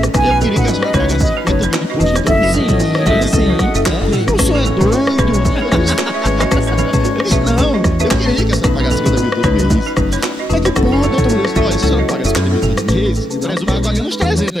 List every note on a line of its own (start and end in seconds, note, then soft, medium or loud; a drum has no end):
0.03 cross-stick loud
0.03 low bongo medium
0.03 shaker medium
0.14 0.44 B1 loud
0.14 1.97 F#3 medium
0.14 0.52 A3 loud
0.14 0.53 C#4 medium
0.14 0.53 D#4 medium
0.14 1.96 D#4 medium
0.14 1.96 B4 loud
0.14 0.53 B4 loud
0.14 0.38 G#5 loud
0.14 kick loud
0.14 cross-stick loud
0.14 low conga medium
0.14 shaker medium
0.30 0.39 D#4 medium
0.30 0.38 B4 medium
0.41 0.53 C#4 medium
0.41 0.53 A4 medium
0.41 low conga medium
0.41 shaker medium
0.56 0.91 A3 medium
0.56 0.91 C#4 medium
0.56 0.91 D#4 medium
0.56 0.91 B4 medium
0.56 0.66 F#5 medium
0.56 kick medium
0.56 mid tom loud
0.56 shaker medium
0.68 high bongo medium
0.68 shaker medium
0.83 0.93 D#5 medium
0.83 cross-stick loud
0.93 1.24 C#2 loud
0.93 1.18 A3 medium
0.93 1.19 C#4 medium
0.93 1.19 D#4 medium
0.93 1.06 E4 medium
0.93 1.19 B4 medium
0.93 1.06 C#5 medium
0.93 1.08 C#5 medium
0.93 kick medium
0.93 cross-stick medium
0.93 low bongo medium
0.93 shaker medium
1.09 low bongo medium
1.09 shaker medium
1.20 1.34 D#5 medium
1.20 kick loud
1.20 low conga medium
1.20 shaker medium
1.37 1.45 D#4 medium
1.37 1.45 B4 medium
1.47 1.66 F#1 loud
1.47 1.68 A3 medium
1.47 1.68 C#4 medium
1.47 1.68 D#4 medium
1.47 1.68 B4 medium
1.47 1.61 C#5 medium
1.47 kick medium
1.47 cross-stick medium
1.47 low bongo medium
1.47 shaker soft
1.62 1.72 E4 medium
1.62 1.72 C#5 medium
1.62 shaker medium
1.73 cross-stick medium
1.73 clap medium
1.73 high bongo medium
1.73 shaker medium
1.90 1.98 F#4 medium
1.90 1.98 D#5 medium
2.00 2.19 E1 medium
2.00 2.25 A3 medium
2.00 2.25 C#4 medium
2.00 2.25 D#4 medium
2.00 2.25 B4 medium
2.00 2.14 D#5 medium
2.00 shaker medium
2.16 2.25 E4 medium
2.16 2.25 C#5 medium
2.16 cross-stick medium
2.16 low bongo medium
2.16 shaker medium
2.26 2.57 F#1 loud
2.26 2.65 F#3 loud
2.26 4.09 A3 medium
2.26 2.65 C#4 medium
2.26 2.65 E4 medium
2.26 4.09 F#4 medium
2.26 2.65 A4 loud
2.26 4.09 D#5 loud
2.26 2.50 E5 loud
2.26 kick loud
2.26 cross-stick loud
2.26 low conga medium
2.26 shaker medium
2.43 2.52 D#4 medium
2.43 2.51 B4 medium
2.53 2.66 C#4 medium
2.53 2.65 A4 medium
2.53 low conga medium
2.53 shaker medium
2.68 3.04 F#3 medium
2.68 3.04 C#4 medium
2.68 3.04 E4 medium
2.68 3.04 A4 medium
2.68 2.79 C#5 medium
2.68 kick medium
2.68 mid tom medium
2.68 shaker medium
2.80 high bongo medium
2.80 shaker medium
2.95 3.05 C#5 medium
2.95 cross-stick loud
3.06 3.25 G#1 medium
3.06 3.31 F#3 medium
3.06 3.31 C#4 medium
3.06 3.31 E4 medium
3.06 3.19 G#4 medium
3.06 3.31 A4 medium
3.06 3.18 E5 medium
3.06 3.20 E5 medium
3.06 kick medium
3.06 low bongo medium
3.06 shaker medium
3.22 low bongo medium
3.22 shaker medium
3.33 3.52 C#2 loud
3.33 3.54 F#3 medium
3.33 3.54 C#4 medium
3.33 3.54 E4 medium
3.33 3.54 A4 loud
3.33 kick medium
3.33 low conga medium
3.33 shaker medium
3.49 3.58 F#4 medium
3.49 3.57 D#5 medium
3.59 3.73 F#5 medium
3.59 kick medium
3.59 cross-stick medium
3.59 low bongo medium
3.59 shaker medium
3.74 3.83 F#1 loud
3.74 3.94 F#3 medium
3.74 3.94 C#4 medium
3.74 3.94 E4 medium
3.74 3.84 G#4 medium
3.74 3.94 A4 medium
3.74 3.84 E5 medium
3.74 shaker medium
3.86 3.99 E4 medium
3.86 3.98 C#5 medium
3.86 kick loud
3.86 cross-stick medium
3.86 clap medium
3.86 high bongo medium
3.86 shaker medium
4.01 4.09 F#1 medium
4.01 4.20 F#3 medium
4.01 4.20 C#4 medium
4.01 4.20 E4 medium
4.01 4.20 A4 medium
4.12 4.25 C#4 medium
4.12 4.25 A4 medium
4.12 mid tom medium
4.12 shaker medium
4.28 4.36 G#1 medium
4.28 cross-stick medium
4.28 low bongo medium
4.28 shaker medium
4.39 4.69 A1 loud
4.39 8.33 G#3 medium
4.39 4.77 A3 medium
4.39 4.77 C#4 medium
4.39 8.33 E4 medium
4.39 4.77 G#4 medium
4.39 4.77 B4 loud
4.39 8.33 C#5 loud
4.39 kick loud
4.39 cross-stick loud
4.39 low conga medium
4.39 shaker medium
4.55 4.64 D#4 medium
4.55 4.63 B4 medium
4.65 4.78 C#4 medium
4.65 4.78 A4 medium
4.65 low conga medium
4.65 shaker medium
4.80 5.16 A3 medium
4.80 5.16 C#4 medium
4.80 5.16 G#4 medium
4.80 5.16 B4 medium
4.80 kick medium
4.80 mid tom medium
4.80 shaker medium
4.92 high bongo medium
4.92 shaker medium
5.07 cross-stick loud
5.18 5.49 B1 medium
5.18 5.43 A3 medium
5.18 5.43 C#4 medium
5.18 5.31 E4 medium
5.18 5.44 G#4 medium
5.18 5.44 B4 medium
5.18 5.31 C#5 medium
5.18 kick medium
5.18 cross-stick medium
5.18 low bongo medium
5.18 shaker medium
5.34 low bongo medium
5.34 shaker medium
5.45 kick loud
5.45 low conga medium
5.45 shaker medium
5.61 5.70 D#4 medium
5.61 5.69 B4 medium
5.71 5.91 E2 loud
5.71 5.93 A3 medium
5.71 5.93 C#4 medium
5.71 5.93 G#4 medium
5.71 5.93 B4 medium
5.71 kick medium
5.71 cross-stick medium
5.71 low bongo medium
5.71 shaker medium
5.87 5.97 E4 medium
5.87 5.96 C#5 medium
5.87 shaker medium
5.98 cross-stick medium
5.98 clap medium
5.98 high bongo medium
5.98 shaker medium
6.14 6.23 G#4 medium
6.14 6.22 E5 medium
6.24 6.44 G#1 loud
6.24 6.49 A3 medium
6.24 6.50 C#4 medium
6.24 6.50 G#4 medium
6.24 6.50 B4 medium
6.24 shaker medium
6.40 6.50 F#4 medium
6.40 6.49 D#5 medium
6.40 cross-stick loud
6.40 low bongo medium
6.40 shaker medium
6.51 6.82 A1 loud
6.51 6.90 A3 loud
6.51 6.90 C#4 medium
6.51 6.90 G#4 medium
6.51 6.90 B4 loud
6.51 kick loud
6.51 cross-stick medium
6.51 low conga medium
6.51 shaker medium
6.67 6.76 E4 medium
6.67 6.76 C#5 medium
6.78 6.90 D#4 medium
6.78 6.90 B4 medium
6.78 low conga medium
6.78 shaker medium
6.93 7.28 A3 medium
6.93 7.29 C#4 medium
6.93 7.29 G#4 medium
6.93 7.29 B4 medium
6.93 kick medium
6.93 mid tom loud
6.93 shaker medium
7.05 high bongo medium
7.05 shaker medium
7.20 cross-stick loud
7.31 7.61 B1 medium
7.31 7.56 A3 medium
7.31 7.56 C#4 medium
7.31 7.56 G#4 medium
7.31 7.44 G#4 medium
7.31 7.56 B4 medium
7.31 7.43 E5 medium
7.31 kick medium
7.31 low bongo medium
7.31 shaker medium
7.47 low bongo medium
7.47 shaker medium
7.58 7.79 A3 medium
7.58 7.79 C#4 medium
7.58 7.79 G#4 medium
7.58 7.79 B4 loud
7.58 kick medium
7.58 low conga medium
7.58 shaker medium
7.74 7.83 F#4 medium
7.74 7.82 D#5 medium
7.84 8.03 E2 medium
7.84 kick medium
7.84 cross-stick medium
7.84 low bongo medium
7.84 shaker medium
8.00 8.19 A3 medium
8.00 8.19 C#4 medium
8.00 8.19 G#4 medium
8.00 8.09 G#4 medium
8.00 8.19 B4 medium
8.00 8.09 E5 medium
8.00 shaker medium
8.11 8.30 A1 medium
8.11 8.23 E4 medium
8.11 8.23 C#5 medium
8.11 kick loud
8.11 cross-stick medium
8.11 clap medium
8.11 high bongo medium
8.11 shaker medium
8.26 8.45 A3 medium
8.26 8.45 C#4 medium
8.26 8.45 G#4 medium
8.26 8.45 B4 medium
8.38 8.57 A1 medium
8.38 8.50 C#4 medium
8.38 8.50 A4 medium
8.38 shaker medium
8.53 cross-stick loud
8.53 low bongo medium
8.53 shaker medium
8.64 8.94 B1 loud
8.64 10.46 F#3 medium
8.64 9.02 A3 loud
8.64 9.02 C#4 medium
8.64 10.46 D#4 medium
8.64 9.02 D#4 medium
8.64 10.46 B4 loud
8.64 9.02 B4 loud
8.64 kick loud
8.64 cross-stick loud
8.64 low conga medium
8.64 shaker medium
8.80 8.89 D#4 medium
8.80 8.88 B4 medium
8.91 9.03 C#4 medium
8.91 9.03 A4 medium
8.91 low conga medium
8.91 shaker medium
9.06 9.41 A3 medium
9.06 9.41 C#4 medium
9.06 9.41 D#4 medium
9.06 9.41 B4 medium
9.06 kick medium
9.06 mid tom medium
9.06 shaker medium
9.17 high bongo medium
9.17 shaker medium
9.32 cross-stick loud
9.43 9.74 C#2 medium
9.43 9.68 A3 medium
9.43 9.68 C#4 medium
9.43 9.68 D#4 medium
9.43 9.56 E4 medium
9.43 9.69 B4 medium
9.43 9.56 C#5 medium
9.43 kick medium
9.43 cross-stick loud
9.43 low bongo medium
9.43 shaker medium
9.59 low bongo medium
9.59 shaker medium
9.70 kick medium
9.70 low conga medium
9.70 shaker medium
9.86 9.95 D#4 medium
9.86 9.94 B4 medium
9.96 10.16 F#1 medium
9.96 10.18 A3 medium
9.96 10.18 C#4 medium
9.96 10.18 D#4 medium
9.96 10.18 B4 medium
9.96 kick medium
9.96 cross-stick medium
9.96 low bongo medium
9.96 shaker medium
10.12 10.21 E4 medium
10.12 10.21 C#5 medium
10.12 shaker medium
10.23 cross-stick medium
10.23 clap medium
10.23 high bongo medium
10.23 shaker medium
10.39 10.48 F#4 medium
10.39 10.47 D#5 medium
10.49 10.69 E1 medium
10.49 10.74 A3 medium
10.49 10.75 C#4 medium
10.49 10.75 D#4 medium
10.49 10.75 B4 medium
10.49 shaker medium
10.65 10.75 E4 medium
10.65 10.74 C#5 medium
10.65 cross-stick loud
10.65 low bongo medium
10.65 shaker medium
10.76 11.06 F#1 loud
10.76 11.14 F#3 medium
10.76 12.58 A3 medium
10.76 11.14 C#4 medium
10.76 11.14 E4 medium
10.76 12.58 F#4 medium
10.76 11.15 A4 loud
10.76 12.58 C#5 loud
10.76 kick loud
10.76 cross-stick loud
10.76 low conga medium
10.76 shaker medium
10.92 11.01 D#4 medium
10.92 11.00 B4 medium
11.03 11.16 C#4 medium
11.03 11.15 A4 medium
11.03 low conga medium
11.03 shaker medium
11.18 11.53 F#3 medium
11.18 11.53 C#4 medium
11.18 11.53 E4 medium
11.18 11.53 A4 medium
11.18 kick medium
11.18 mid tom medium
11.18 shaker medium
11.29 high bongo medium
11.29 shaker medium
11.45 cross-stick loud
11.56 11.75 G#1 medium
11.56 11.81 F#3 medium
11.56 11.81 C#4 medium
11.56 11.81 E4 medium
11.56 11.69 G#4 medium
11.56 11.81 A4 medium
11.56 11.68 E5 medium
11.56 kick medium
11.56 high bongo medium
11.56 low bongo medium
11.56 shaker medium
11.71 high bongo medium
11.71 low bongo medium
11.71 shaker medium
11.82 12.02 C#2 medium
11.82 12.03 F#3 medium
11.82 12.03 C#4 medium
11.82 12.04 E4 medium
11.82 12.04 A4 loud
11.82 low conga medium
11.82 shaker medium
11.99 12.07 F#4 medium
11.99 12.07 D#5 medium
12.09 cross-stick medium
12.09 low bongo medium
12.09 shaker medium
12.24 12.32 F#1 loud
12.24 12.43 F#3 medium
12.24 12.43 C#4 medium
12.24 12.43 E4 medium
12.24 12.34 G#4 medium
12.24 12.43 A4 medium
12.24 12.33 E5 medium
12.24 shaker medium
12.35 12.55 F#2 loud
12.35 12.48 E4 medium
12.35 12.48 C#5 medium
12.35 cross-stick medium
12.35 clap medium
12.35 high bongo medium
12.35 shaker medium
12.51 12.70 F#3 medium
12.51 12.70 C#4 medium
12.51 12.70 E4 medium
12.51 12.70 A4 medium
12.62 12.73 F#1 medium
12.62 12.75 C#4 medium
12.62 12.74 A4 medium
12.62 mid tom medium
12.62 shaker medium
12.77 cross-stick loud
12.77 low bongo medium
12.77 shaker medium
12.88 13.19 A1 loud
12.88 13.27 A3 medium
12.88 13.27 C#4 medium
12.88 13.27 G#4 medium
12.88 13.27 B4 medium
12.88 cross-stick medium
12.88 shaker medium
13.05 13.14 D#4 soft
13.05 13.13 B4 medium
13.15 13.28 C#4 medium
13.15 13.27 A4 medium
13.15 shaker medium
13.30 13.65 A3 medium
13.30 13.66 C#4 medium
13.30 13.66 G#4 medium
13.30 13.66 B4 medium
13.30 shaker medium
13.42 shaker medium
13.57 cross-stick medium
13.68 13.98 B1 medium
13.68 13.93 A3 medium
13.68 13.93 C#4 medium
13.68 13.81 E4 medium
13.68 13.93 G#4 medium
13.68 13.93 B4 medium
13.68 13.81 C#5 medium
13.68 cross-stick medium
13.68 shaker medium
13.84 shaker medium
13.95 shaker medium
14.11 14.20 D#4 medium
14.11 14.19 B4 medium
14.21 14.40 E2 medium
14.21 14.42 A3 medium
14.21 14.42 C#4 medium
14.21 14.43 G#4 medium
14.21 14.43 B4 medium
14.21 cross-stick medium
14.21 shaker soft
14.37 14.46 E4 medium
14.37 14.46 C#5 medium
14.37 shaker medium